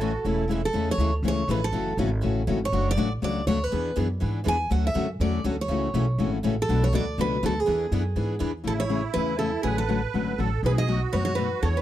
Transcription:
Already playing: upright bass A1, steel-string acoustic guitar A4
0.01 steel-string acoustic guitar C#3 E3 G#3 A3 C#4 E4 G#4 A4, accordion F#4
0.24 upright bass E1, steel-string acoustic guitar C#3 E3 G#3 A3 C#4 E4 G#4 A4, accordion E4
0.48 steel-string acoustic guitar C#3 E3 G#3 A3 C#4 E4 G#4
0.52 steel-string acoustic guitar A4
0.65 steel-string acoustic guitar A4
0.74 upright bass E2, steel-string acoustic guitar C#3 E3 G#3 A3 C#4 E4 G#4 A4
0.91 steel-string acoustic guitar C#5
0.98 upright bass D2, steel-string acoustic guitar C#3 E3 G#3 A3 C#4 E4 G#4 A4
1.23 upright bass C#2, steel-string acoustic guitar C#3 E3 G#3 A3 C#4 E4 G#4 A4
1.28 steel-string acoustic guitar C#5
1.48 upright bass A1, steel-string acoustic guitar C#3 E3 G#3 A3 C#4 E4 G#4 A4 B4
1.64 steel-string acoustic guitar A4
1.72 upright bass F#1, steel-string acoustic guitar C#3 E3 F#3 A3 C#4 E4 F#4 A4
1.97 upright bass G#1, steel-string acoustic guitar C#3 E3 F#3 A3 C#4 E4 F#4 A4
2.21 upright bass A1, steel-string acoustic guitar C#3 E3 F#3 A3 C#4 E4 F#4 A4
2.47 upright bass G#1, steel-string acoustic guitar C#3 E3 F#3 A3 C#4 E4 F#4 A4
2.65 steel-string acoustic guitar C#5
2.72 upright bass F#1, steel-string acoustic guitar C#3 F#3 A3 D4 F#4 C#5
2.91 steel-string acoustic guitar D5
2.96 upright bass A1, steel-string acoustic guitar C#3 F#3 A3 D4 F#4 C#5
3.22 upright bass C#2, steel-string acoustic guitar C#3 F#3 A3 D4 F#4 C#5 D5
3.47 upright bass D2, steel-string acoustic guitar C#3 F#3 A3 D4 F#4 C#5
3.64 steel-string acoustic guitar B4
3.72 upright bass E2, steel-string acoustic guitar E3 B3 D4 G#4 B4
3.96 upright bass F#2, steel-string acoustic guitar E3 B3 D4 G#4 B4
4.20 upright bass G#2, steel-string acoustic guitar E3 B3 D4 G#4 B4
4.46 upright bass E2, steel-string acoustic guitar E3 B3 D4 G#4 B4 G#5
4.70 upright bass D2, steel-string acoustic guitar D3 F#3 A3 C#4 F#4 A4 F#5
4.87 steel-string acoustic guitar E5
4.95 upright bass F#2, steel-string acoustic guitar D3 F#3 A3 C#4 F#4 A4
5.20 upright bass E2, steel-string acoustic guitar D3 F#3 A3 C#4 F#4 A4 D5
5.44 upright bass D2, steel-string acoustic guitar D3 F#3 A3 C#4 F#4 A4
5.61 steel-string acoustic guitar C#5
5.68 upright bass C#2, steel-string acoustic guitar C#3 E3 F#3 A3 C#4 E4 F#4 A4
5.94 upright bass B1, steel-string acoustic guitar C#3 E3 F#3 A3 C#4 E4 F#4 A4
6.18 upright bass G#1, steel-string acoustic guitar C#3 E3 F#3 A3 C#4 E4 F#4 A4
6.43 upright bass A1, steel-string acoustic guitar C#3 E3 F#3 A3 C#4 E4 F#4 A4
6.62 steel-string acoustic guitar A4
6.68 upright bass B1, steel-string acoustic guitar B2 F#3 A3 D4 F#4 B4
6.84 steel-string acoustic guitar C#5
6.93 upright bass D2, steel-string acoustic guitar B2 F#3 A3 D4 F#4 B4 D5
7.18 upright bass C#2, steel-string acoustic guitar B2 F#3 A3 D4 F#4 B4
7.43 upright bass D2, steel-string acoustic guitar B2 F#3 A3 D4 F#4 A4 B4
7.60 steel-string acoustic guitar G#4
7.67 upright bass E2, steel-string acoustic guitar E3 B3 D4 G#4 B4
7.92 upright bass F#2, steel-string acoustic guitar E3 B3 D4 G#4 B4
8.16 upright bass G#2, steel-string acoustic guitar E3 B3 D4 G#4 B4
8.40 upright bass E2, steel-string acoustic guitar E3 B3 D4 G#4 B4
8.64 upright bass A1, steel-string acoustic guitar C#3 E3 A3 C#4 G#4 A4, accordion E4
8.80 steel-string acoustic guitar C#5
8.89 steel-string acoustic guitar C#3 E3 A3 C#4 G#4
9.14 upright bass E2, steel-string acoustic guitar C#3 E3 A3 C#4 G#4 B4
9.39 steel-string acoustic guitar C#3 E3 A3 C#4 G#4 A4
9.63 upright bass A1, steel-string acoustic guitar D3 F#3 A3 C#4 F#4 G#4, accordion B4
9.78 steel-string acoustic guitar A4
9.89 steel-string acoustic guitar D3 F#3 A3 C#4 F#4
10.14 upright bass G#1, steel-string acoustic guitar D3 F#3 A3 C#4 F#4
10.38 upright bass A1, steel-string acoustic guitar D3 F#3 A3 C#4 F#4, accordion A4
10.63 upright bass B1, steel-string acoustic guitar B2 F#3 A3 D#4 F#4 B4, accordion G#4
10.78 steel-string acoustic guitar D#5
10.87 steel-string acoustic guitar B2 F#3 A3 D#4 F#4, accordion F#4
11.13 upright bass F#2, steel-string acoustic guitar B2 F#3 A3 D#4 F#4 B4 C#5
11.25 steel-string acoustic guitar C#5
11.35 steel-string acoustic guitar B2 F#3 A3 D#4 F#4 B4
11.62 upright bass E2, steel-string acoustic guitar E3 B3 D4 G#4 A4, accordion C#5
11.77 steel-string acoustic guitar B4

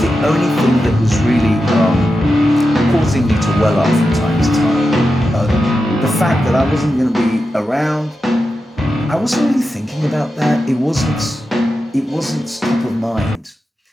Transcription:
0.00 distorted electric guitar D2 A2 D3, kick, open hi-hat
0.30 open hi-hat
0.56 distorted electric guitar F2 C3 F3, snare, open hi-hat
0.83 distorted electric guitar D2 A2, kick, open hi-hat
1.10 distorted electric guitar G#2 D#3 G#3, kick, open hi-hat
1.39 kick, open hi-hat
1.64 distorted electric guitar A2 E3 A3, snare, open hi-hat
1.94 kick, open hi-hat
2.21 distorted electric guitar D2 A2 D3, kick, open hi-hat
2.48 open hi-hat
2.75 distorted electric guitar F2 C3 F3, snare, open hi-hat
3.02 distorted electric guitar D2 A2, kick, open hi-hat
3.28 distorted electric guitar G#2 D#3, kick, open hi-hat
3.32 distorted electric guitar G#3
3.57 kick, open hi-hat
3.83 distorted electric guitar A2 E3 A3, snare, open hi-hat
4.12 kick, open hi-hat
4.38 distorted electric guitar D2 A2 D3, kick, open hi-hat
4.68 open hi-hat
4.93 distorted electric guitar F2 C3 F3, snare, open hi-hat
5.22 distorted electric guitar D2 A2, kick, open hi-hat
5.49 distorted electric guitar G#2 D#3 G#3, kick, snare
5.63 snare
5.90 high tom
6.04 distorted electric guitar A2 E3 A3, mid tom
6.30 distorted electric guitar C3 G3 C4, floor tom
6.45 floor tom
6.57 distorted electric guitar D2 A2 D3, kick, open hi-hat
7.15 snare, open hi-hat
7.70 open hi-hat
8.24 snare, open hi-hat
8.78 distorted electric guitar D2 A2 D3, kick, open hi-hat
9.32 snare, open hi-hat
9.87 open hi-hat
10.00 snare
10.41 snare, open hi-hat
10.95 distorted electric guitar D2 A2 D3, kick, open hi-hat
11.51 snare, open hi-hat
12.07 open hi-hat
12.21 snare
12.62 snare, open hi-hat
13.17 distorted electric guitar D2 A2 D3, kick, open hi-hat

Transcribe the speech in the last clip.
the only thing that was really um, causing me to well up from time to time. Uh, the fact that I wasn't going to be around, I wasn't really thinking about that. It wasn't. It wasn't top of mind.